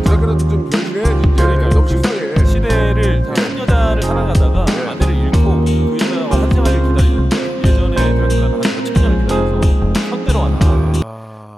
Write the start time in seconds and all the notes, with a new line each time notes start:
0.05 D#2 D#3 C#4 F4 G4, kick, closed hi-hat
0.39 shaker
0.72 snare, closed hi-hat
1.03 C#2 D#3 C#4 F4 G4, shaker
1.24 kick
1.37 C#2 C#3 G#3 F4 C5, closed hi-hat
1.71 kick, shaker
1.90 C2
2.03 snare, closed hi-hat
2.36 G#1 C#3 G#3 F4 C5, kick, shaker
2.68 A#1 A#2 G3 C#4 C5, closed hi-hat
3.03 shaker
3.35 snare, closed hi-hat
3.68 A#1 A#2 G3 C#4 C5, kick, shaker
4.02 F1 F3 C4 D#4 G#4, closed hi-hat
4.35 kick, closed hi-hat, shaker
4.54 F1
4.67 snare, closed hi-hat
5.00 C#2 F3 C4 D#4 G#4, closed hi-hat, shaker
5.32 D#2 D#3 A#3 C#4 F4 G4 A#4, kick, closed hi-hat, sleigh bells
5.66 A#3 A#4, shaker, sleigh bells
5.99 C4 C5, snare, closed hi-hat, sleigh bells
6.17 A#3 A#4
6.30 C#2 C#3 D#3 C4 F4 G4 C5, shaker, sleigh bells
6.51 kick
6.65 C#2 C#3 G#3 F4 C5, closed hi-hat, sleigh bells
6.98 kick, shaker, sleigh bells
7.18 C2
7.31 snare, closed hi-hat, sleigh bells
7.64 G#1 C#3 G#3 F4 C5, kick, shaker, sleigh bells
7.95 A#1 A#2 G3 A#3 C#4 A#4 C5, closed hi-hat, sleigh bells
8.29 A#3 A#4, shaker, sleigh bells
8.62 C4 C5, snare, closed hi-hat, sleigh bells
8.83 A#3 A#4
8.95 A#1 A#2 F3 G#3 C#4 G#4 C5, kick, shaker, sleigh bells
9.29 F1 F3 C4 D#4 G#4, closed hi-hat, sleigh bells
9.62 kick, shaker, sleigh bells
9.82 F1
9.95 snare, closed hi-hat, sleigh bells
10.27 C#2 F3 C4 D#4 G#4, shaker, sleigh bells
10.60 D#2 D#3 C#4 F4 G4, kick, closed hi-hat, sleigh bells
10.94 shaker, sleigh bells